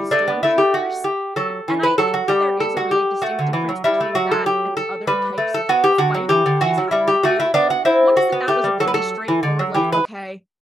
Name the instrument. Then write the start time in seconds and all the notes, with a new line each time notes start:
lute
0.11 A3 D4
0.28 B3
0.43 A3 E4
0.58 G4
0.74 F#4
1.04 G4
1.36 F#3 A4
1.68 E3
1.83 B4
1.98 F#3 A4
2.14 F#4
2.28 G3 G4
2.60 A4
2.77 F#4
2.91 G4
3.22 A3 F#4
3.39 D3
3.53 E3
3.69 F#3
3.84 G3 E4
4.01 A3
4.15 F#3 F#4
4.31 A4
4.46 G4
4.77 A4
5.07 G3 B4
5.38 A3
5.54 A4
5.69 B3 F#4
5.84 G4
5.98 D3 F#4
6.14 F#3
6.29 E3 G4
6.46 D3
6.61 E3 F#4
6.78 F#3
6.91 G3 E4
7.08 G4
7.23 A3 F#4
7.40 E4
7.54 B3 D4
7.70 F#4
7.85 C4 E4
8.17 F#4
8.32 B3
8.48 A3 G4
8.64 G3
8.80 F#3 A4
8.87 B4
8.94 A4
9.28 E3
9.43 D3
9.59 F#3
9.74 E3 G4
9.92 B4